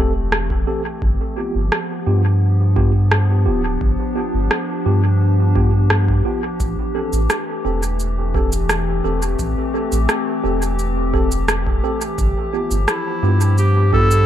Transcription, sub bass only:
0.00 0.64 E1 medium
1.02 1.18 G1 medium
1.55 1.70 G1 medium
2.07 3.48 G2 loud
3.46 3.77 D1 loud
3.81 3.97 G1 medium
4.34 4.49 G1 medium
4.86 6.22 G2 medium
6.60 6.76 A1 medium
7.13 7.28 A1 medium
7.65 9.01 E1 medium
9.04 9.35 E1 loud
9.39 9.55 A1 medium
9.92 10.07 A1 medium
10.44 11.80 E1 loud
12.18 12.34 G1 medium
12.71 12.86 G1 medium
13.23 14.25 G2 loud

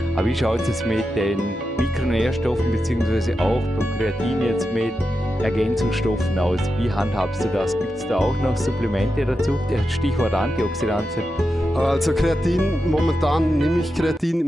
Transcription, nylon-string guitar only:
0.00 0.55 E3 medium
0.00 0.57 C#4 medium
0.00 0.57 E4 medium
0.00 0.58 G#4 medium
0.57 0.95 E3 medium
0.57 0.96 C#4 medium
0.57 0.97 E4 medium
0.57 0.97 G#4 medium
0.96 1.35 E3 medium
0.96 1.36 C#4 medium
0.96 1.37 E4 medium
0.96 1.38 G#4 loud
1.36 1.59 E3 medium
1.36 1.60 C#4 medium
1.36 1.59 E4 medium
1.36 1.58 G#4 medium
1.59 2.01 C#4 soft
1.59 2.00 E4 soft
1.59 1.98 G#4 soft
1.99 2.18 C#4 soft
1.99 2.19 E4 medium
1.99 2.18 G#4 medium
2.18 2.57 E3 medium
2.18 2.58 C#4 medium
2.18 2.59 E4 medium
2.58 3.20 E3 medium
2.58 3.21 C#4 medium
2.58 3.21 E4 medium
2.58 3.19 G#4 medium
3.20 3.39 C#4 soft
3.20 3.39 E4 soft
3.20 3.38 G#4 soft
3.38 3.78 F#2 medium
3.38 3.78 C#3 medium
3.38 3.77 F#3 medium
3.38 3.78 A3 medium
3.38 3.79 C#4 medium
3.38 3.79 F#4 medium
3.78 4.18 F#3 medium
3.78 4.18 A3 medium
3.78 4.19 C#4 medium
3.78 4.19 F#4 medium
4.18 4.58 F#2 medium
4.18 4.59 C#3 medium
4.18 4.57 F#3 medium
4.18 4.59 A3 medium
4.18 4.59 C#4 medium
4.18 4.59 F#4 loud
4.58 4.80 F#3 medium
4.58 4.81 A3 medium
4.58 4.80 C#4 medium
4.58 4.79 F#4 medium
4.80 5.22 F#3 soft
4.80 5.21 A3 soft
4.80 5.20 C#4 medium
4.80 5.19 F#4 medium
5.20 5.37 F#3 soft
5.20 5.38 A3 medium
5.20 5.39 C#4 medium
5.20 5.38 F#4 medium
5.38 5.78 F#3 medium
5.38 5.78 A3 medium
5.38 5.78 C#4 medium
5.38 5.79 F#4 medium
5.78 6.40 F#2 medium
5.78 6.40 C#3 medium
5.78 6.41 F#3 medium
5.78 6.41 A3 medium
5.78 6.39 C#4 medium
5.78 6.38 F#4 medium
6.39 6.57 F#3 soft
6.39 6.59 A3 soft
6.39 6.58 C#4 medium
6.39 6.58 F#4 medium
6.57 6.98 F#2 medium
6.57 6.96 F#3 medium
6.57 6.97 B3 medium
6.57 6.98 D4 medium
6.57 6.99 F#4 medium
6.98 7.37 F#3 medium
6.98 7.38 B3 medium
6.98 7.38 D4 medium
6.98 7.38 F#4 medium
7.37 7.78 F#2 medium
7.37 7.76 F#3 medium
7.37 7.77 B3 loud
7.37 7.78 D4 loud
7.37 7.79 F#4 loud
7.77 8.00 F#3 medium
7.77 8.00 B3 medium
7.77 7.99 D4 medium
7.77 7.98 F#4 medium
8.00 8.41 F#3 soft
8.00 8.40 B3 soft
8.00 8.39 D4 medium
8.00 8.38 F#4 medium
8.39 8.56 F#3 medium
8.39 8.58 B3 medium
8.39 8.58 D4 medium
8.39 8.58 F#4 medium
8.58 8.98 F#3 medium
8.58 8.98 B3 medium
8.58 8.99 D4 medium
8.58 8.99 F#4 medium
8.98 9.60 F#2 medium
8.98 9.61 F#3 medium
8.98 9.60 B3 medium
8.98 9.59 D4 medium
8.98 9.58 F#4 loud
9.59 9.76 F#3 soft
9.59 9.76 B3 medium
9.59 9.78 D4 medium
9.59 9.78 F#4 medium
9.76 10.15 E3 medium
9.76 10.16 B3 medium
9.76 10.18 E4 medium
9.76 10.19 G#4 medium
10.16 10.55 E3 medium
10.16 10.56 B3 medium
10.16 10.57 E4 medium
10.16 10.57 G#4 medium
10.57 10.95 E3 medium
10.57 10.96 B3 medium
10.57 10.97 E4 medium
10.57 10.98 G#4 medium
10.96 11.19 E3 medium
10.96 11.20 B3 medium
10.96 11.19 E4 medium
10.96 11.17 G#4 medium
11.18 11.61 B3 soft
11.18 11.59 E4 soft
11.18 11.57 G#4 medium
11.58 11.76 B3 soft
11.58 11.77 E4 medium
11.58 11.77 G#4 medium
11.76 12.16 E3 medium
11.76 12.17 B3 medium
11.76 12.17 E4 medium
12.17 12.80 E3 medium
12.17 12.80 B3 medium
12.17 12.79 E4 medium
12.17 12.78 G#4 medium
12.79 12.97 B3 soft
12.79 12.97 E4 soft
12.79 12.98 G#4 soft
12.97 13.36 E3 medium
12.97 13.37 B3 medium
12.97 13.38 E4 medium
12.97 13.39 G#4 medium
13.37 13.76 E3 medium
13.37 13.77 B3 medium
13.37 13.78 E4 medium
13.37 13.78 G#4 medium
13.77 14.16 E3 medium
13.77 14.17 B3 medium
13.77 14.17 E4 loud
13.77 14.17 G#4 medium

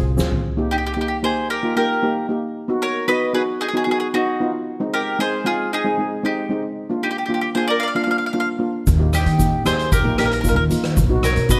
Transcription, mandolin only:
0.71 0.79 D#4 medium
0.71 0.77 G4 medium
0.78 0.85 G4 medium
0.86 0.92 G4 medium
0.94 1.00 G4 medium
1.01 1.07 G4 medium
1.08 1.16 G4 medium
1.24 1.49 G#4 medium
1.24 1.50 C5 medium
1.50 1.75 G4 medium
1.50 1.75 A#4 loud
1.77 2.26 G4 medium
1.77 2.25 A#4 medium
2.82 3.06 A#4 medium
2.82 3.07 C#5 loud
3.08 3.33 B4 medium
3.08 3.34 D#5 loud
3.34 3.42 G#4 medium
3.34 3.41 B4 medium
3.61 3.68 D#4 medium
3.61 3.67 G#4 medium
3.69 3.76 G#4 medium
3.77 3.83 G#4 medium
3.84 3.90 G#4 medium
3.91 3.99 G#4 medium
4.00 4.07 G#4 medium
4.14 4.51 D#4 medium
4.14 4.51 F#4 medium
4.94 5.18 G4 medium
4.94 5.20 A#4 loud
5.20 5.44 G#4 medium
5.20 5.47 C5 loud
5.46 5.70 F4 medium
5.46 5.73 G#4 medium
5.73 6.21 D#4 medium
5.73 6.25 G#4 loud
6.25 6.61 D#4 medium
6.25 6.62 G4 medium
7.03 7.10 D#4 medium
7.03 7.10 G4 medium
7.11 7.17 G4 medium
7.18 7.24 G4 medium
7.26 7.33 G4 medium
7.34 7.40 G4 medium
7.41 7.49 G4 medium
7.55 7.69 G#4 medium
7.55 7.67 C5 medium
7.68 7.82 A#4 medium
7.68 7.82 D5 medium
7.80 7.89 D5 medium
7.80 7.86 F5 loud
7.88 7.94 F5 medium
7.96 8.02 F5 medium
8.04 8.10 F5 medium
8.11 8.17 F5 medium
8.18 8.25 F5 medium
8.26 8.32 F5 medium
8.33 8.39 F5 medium
8.40 8.48 F5 medium
9.13 9.62 D#4 medium
9.13 9.63 G4 medium
9.66 9.90 G#4 medium
9.66 9.92 C5 loud
9.92 10.17 G4 medium
9.92 10.17 A#4 loud
10.18 10.26 G4 medium
10.18 10.24 A#4 medium
10.25 10.32 A#4 medium
10.33 10.40 A#4 medium
10.41 10.48 A#4 medium
10.49 10.55 A#4 medium
10.56 10.63 A#4 medium
11.24 11.48 A#4 medium
11.24 11.51 C#5 loud
11.50 11.59 B4 medium
11.50 11.59 D#5 loud

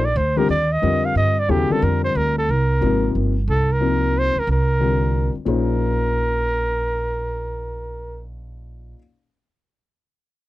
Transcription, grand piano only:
0.37 0.48 D3 medium
0.37 0.48 G3 medium
0.37 0.48 C4 medium
0.37 0.48 F4 medium
0.37 0.48 G4 medium
0.82 1.32 D3 soft
0.82 1.33 G3 soft
0.82 1.33 C4 soft
0.82 1.33 F4 medium
0.82 1.33 A#4 medium
1.48 1.68 C#3 medium
1.48 1.68 F#3 medium
1.48 1.68 B3 soft
1.48 1.68 E4 soft
1.48 1.68 A4 medium
1.70 2.41 D3 medium
1.70 2.41 G3 medium
1.70 2.41 C4 medium
1.70 2.42 F4 soft
1.70 2.42 A#4 medium
2.81 3.32 C3 medium
2.81 3.32 F3 soft
2.81 3.32 A#3 soft
2.81 3.32 D#4 soft
2.81 3.32 A#4 medium
3.81 4.31 C3 medium
3.81 4.31 F3 soft
3.81 4.31 A#3 soft
3.81 4.32 D#4 soft
3.81 4.32 A#4 medium
4.80 5.31 D3 soft
4.80 5.31 G3 soft
4.80 5.31 C4 soft
4.80 5.31 F4 soft
4.80 5.31 A#4 soft
5.45 8.96 A#2 medium
5.45 8.96 F3 soft
5.45 8.96 C#4 soft
5.45 8.96 D#4 soft
5.45 8.97 G#4 soft
5.45 8.97 C5 medium

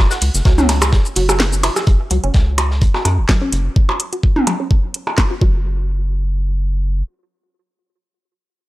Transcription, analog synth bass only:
0.22 0.30 C#2 medium
0.35 0.42 F#1 loud
0.45 0.99 C#2 medium
1.16 1.69 F#1 medium
1.87 1.96 F#1 loud
2.11 2.19 C#2 medium
2.24 2.31 F#1 loud
2.34 2.88 C#2 medium
3.05 3.20 F#2 loud
3.18 3.25 F#1 medium
3.53 3.69 F#1 loud
5.41 7.03 F#1 medium

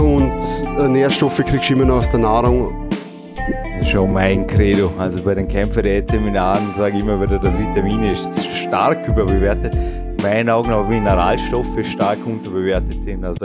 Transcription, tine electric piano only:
0.00 0.18 G3 medium
0.00 0.19 A3 medium
0.00 0.19 C#4 medium
0.00 0.19 E4 medium
0.00 0.20 A4 medium
0.16 3.77 F3 medium
0.16 3.78 C4 medium
0.16 3.79 D4 medium
0.21 3.80 A4 medium
0.21 3.79 E5 medium
3.80 7.41 G3 medium
3.80 7.41 A#3 medium
3.80 7.42 D4 medium
3.85 7.44 A#4 medium
3.85 7.43 E5 medium
7.43 11.04 F3 medium
7.43 11.05 C4 medium
7.43 11.06 D4 medium
7.48 11.07 A4 medium
7.48 11.07 E5 medium
11.08 13.39 F#3 medium
11.08 13.39 B3 medium
11.08 13.39 D4 medium
11.12 13.39 E4 medium
11.12 13.39 G#5 medium

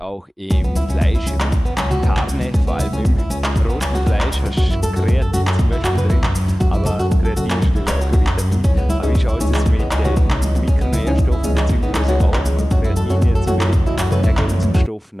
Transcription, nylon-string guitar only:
0.51 0.58 C#4 medium
0.64 0.76 B3 medium
0.76 0.84 E4 medium
0.90 0.96 C#4 medium
1.15 1.26 E4 medium
1.27 1.34 C#4 medium
1.40 1.47 G#3 medium
1.65 1.77 B3 medium
1.77 1.90 C#4 medium
1.91 2.02 F#4 medium
2.03 2.16 B3 medium
2.54 2.61 C#4 medium
2.68 2.79 B3 medium
2.79 2.87 E4 medium
2.93 3.00 C#4 medium
3.18 3.29 E4 medium
3.30 3.38 C#4 medium
3.44 3.50 G#3 medium
3.69 3.81 B3 medium
3.81 3.93 C#4 medium
3.95 4.06 F#4 medium
4.06 4.19 B3 medium
4.57 4.65 F#4 medium
4.71 4.82 E4 medium
4.83 4.90 A4 medium
4.96 5.03 F#4 medium
5.22 5.33 A4 medium
5.34 5.41 F#4 medium
5.47 5.54 C#4 medium
5.72 5.84 E4 medium
5.84 5.97 F#4 medium
5.98 6.09 B4 medium
6.10 6.23 E4 medium
6.60 6.68 F#4 medium
6.74 6.85 E4 medium
6.86 6.93 A4 medium
6.99 7.06 F#4 medium
7.25 7.36 A4 medium
7.37 7.44 F#4 medium
7.50 7.57 C#4 medium
7.76 7.87 E4 medium
7.88 8.00 C#5 medium
8.01 8.12 F#4 medium
8.14 8.26 F#4 medium
8.64 8.71 C#4 medium
8.78 8.89 B3 medium
8.90 8.97 E4 medium
9.03 9.10 C#4 medium
9.29 9.39 E4 medium
9.40 9.48 C#4 medium
9.54 9.60 G#3 medium
9.79 9.91 B3 medium
9.91 10.03 C#4 medium
10.05 10.16 F#4 medium
10.17 10.30 B3 medium
10.68 10.75 C#4 medium
10.81 10.93 B3 medium
10.93 11.00 E4 medium
11.07 11.13 C#4 medium
11.32 11.43 E4 medium
11.44 11.51 C#4 medium
11.57 11.64 G#3 medium
11.83 11.94 B3 medium
11.95 12.07 C#4 medium
12.09 12.20 F#4 medium
12.21 12.33 B3 medium
12.71 12.78 F#4 medium
12.85 12.96 E4 medium
12.97 13.04 A4 medium
13.10 13.16 F#4 medium
13.35 13.46 A4 medium
13.47 13.55 F#4 medium
13.61 13.67 C#4 medium
13.86 13.98 E4 medium
13.98 14.10 F#4 medium
14.12 14.23 B4 medium
14.24 14.37 E4 medium
14.75 14.82 F#4 medium

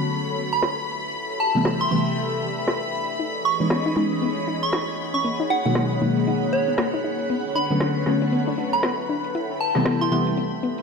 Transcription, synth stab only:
0.00 1.13 D3 medium
0.00 1.13 F#3 medium
0.00 1.13 A3 medium
0.00 1.13 B3 medium
0.00 1.13 C#4 medium
1.55 1.89 C3 medium
1.55 1.89 E3 medium
1.55 1.89 G3 medium
1.55 1.89 A3 medium
1.55 1.89 B3 medium
1.91 3.18 C3 medium
1.91 3.18 E3 medium
1.91 3.18 G3 medium
1.91 3.18 A3 medium
1.91 3.18 B3 medium
3.60 3.94 E3 medium
3.60 3.94 G#3 medium
3.60 3.94 B3 medium
3.60 3.94 C#4 medium
3.60 3.94 D#4 medium
3.96 5.23 E3 medium
3.96 5.23 G#3 medium
3.96 5.23 B3 medium
3.96 5.24 C#4 medium
3.96 5.24 D#4 medium
5.65 5.99 B2 medium
5.65 5.99 D#3 medium
5.65 5.99 F#3 medium
5.65 5.99 G#3 medium
5.65 5.99 A#3 medium
6.01 7.28 B2 medium
6.01 7.28 D#3 medium
6.01 7.29 F#3 medium
6.01 7.29 G#3 medium
6.01 7.29 A#3 medium
7.70 8.04 D3 medium
7.70 8.04 F#3 medium
7.70 8.04 A3 medium
7.70 8.04 B3 medium
7.70 8.04 C#4 medium
8.06 9.33 D3 medium
8.06 9.34 F#3 medium
8.06 9.34 A3 medium
8.06 9.34 B3 medium
8.06 9.34 C#4 medium
9.76 10.09 C3 medium
9.76 10.09 E3 medium
9.76 10.09 G3 medium
9.76 10.09 A3 medium
9.76 10.09 B3 medium
10.11 10.82 C3 medium
10.11 10.82 E3 medium
10.11 10.82 G3 medium
10.11 10.82 A3 medium
10.11 10.82 B3 medium

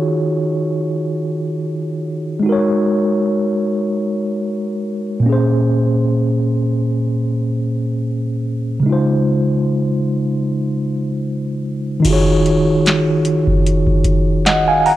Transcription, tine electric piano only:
0.00 2.39 D#3 medium
0.00 2.40 D#4 medium
0.00 2.41 F4 medium
0.00 2.42 F#4 medium
0.00 2.44 G#4 medium
0.00 2.45 C#5 medium
2.40 5.18 G#3 medium
2.40 5.20 D#4 medium
2.46 5.21 F#4 medium
2.46 5.23 A#4 medium
2.52 5.25 C#5 medium
5.20 8.38 A#2 medium
5.20 8.40 A#3 medium
5.26 8.41 C#4 medium
5.26 8.43 G#4 medium
5.32 8.45 C5 medium
8.80 11.98 C#3 medium
8.80 12.00 G#3 medium
8.86 12.01 D#4 medium
8.86 12.03 F4 medium
8.93 12.05 C5 medium
12.00 14.96 D#3 medium
12.00 14.96 D#4 medium
12.05 14.96 F4 medium
12.05 14.96 F#4 medium
12.10 14.96 G#4 medium
12.10 14.96 C#5 medium
14.46 14.67 D#5 medium
14.46 14.66 F#5 medium
14.68 14.85 F5 medium
14.68 14.84 G#5 medium
14.86 14.96 F#5 medium
14.86 14.96 A#5 medium

